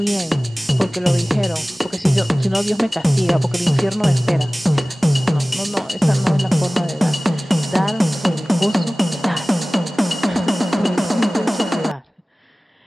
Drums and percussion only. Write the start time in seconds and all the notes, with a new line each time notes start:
0.07 open hi-hat
0.19 shaker
0.32 kick, mid tom, claves, shaker
0.44 shaker
0.57 open hi-hat
0.69 mid tom, claves, shaker
0.81 kick, shaker
0.94 shaker
1.06 open hi-hat, mid tom, claves
1.19 shaker
1.31 kick, mid tom, shaker
1.43 open hi-hat, claves, shaker
1.56 open hi-hat
1.68 shaker
1.80 kick, claves, shaker
1.93 shaker
2.05 open hi-hat, mid tom
2.18 claves, shaker
2.30 kick, mid tom, shaker
2.43 shaker
2.55 open hi-hat, claves
2.67 shaker
2.80 kick, shaker
2.92 claves, shaker
3.04 open hi-hat, mid tom
3.17 shaker
3.29 kick, mid tom, claves, shaker
3.42 shaker
3.54 open hi-hat
3.67 mid tom, claves, shaker
3.79 kick, shaker
3.91 shaker
4.04 open hi-hat, mid tom, claves
4.16 shaker
4.28 kick, mid tom, shaker
4.41 claves, shaker
4.53 open hi-hat
4.66 mid tom, shaker
4.78 kick, claves, shaker
4.90 shaker
5.03 open hi-hat, mid tom
5.15 claves, shaker
5.27 kick, mid tom, shaker
5.40 open hi-hat, shaker
5.52 open hi-hat, claves
5.65 shaker
5.77 kick, shaker
5.90 claves, shaker
6.02 open hi-hat, mid tom
6.14 shaker
6.27 kick, mid tom, shaker
6.39 claves, shaker
6.52 open hi-hat, mid tom
6.64 shaker
6.76 kick, mid tom, claves, shaker
6.89 shaker
7.01 open hi-hat, mid tom
7.14 claves, shaker
7.26 kick, mid tom, shaker
7.38 shaker
7.51 open hi-hat, mid tom, claves
7.63 shaker
7.75 kick, mid tom, shaker
7.88 claves, shaker
8.00 open hi-hat, mid tom
8.13 shaker
8.25 kick, mid tom, claves, shaker
8.38 shaker
8.50 open hi-hat, mid tom
8.62 claves, shaker
8.75 kick, mid tom, shaker
8.87 shaker
8.99 open hi-hat, mid tom, claves
9.12 shaker
9.24 kick, mid tom, shaker
9.37 open hi-hat, claves, shaker
9.49 open hi-hat, mid tom
9.61 shaker
9.74 kick, mid tom, claves, shaker
9.86 shaker
9.99 open hi-hat, mid tom
10.11 claves, shaker
10.23 kick, mid tom, shaker
10.36 mid tom, shaker
10.48 open hi-hat, mid tom, claves
10.61 mid tom, shaker
10.73 kick, mid tom, shaker
10.85 mid tom, claves, shaker
10.98 open hi-hat, mid tom
11.10 mid tom, shaker
11.23 kick, mid tom, claves, shaker
11.35 mid tom, shaker
11.47 open hi-hat, mid tom
11.60 mid tom, claves, shaker
11.72 kick, mid tom, shaker
11.85 mid tom, shaker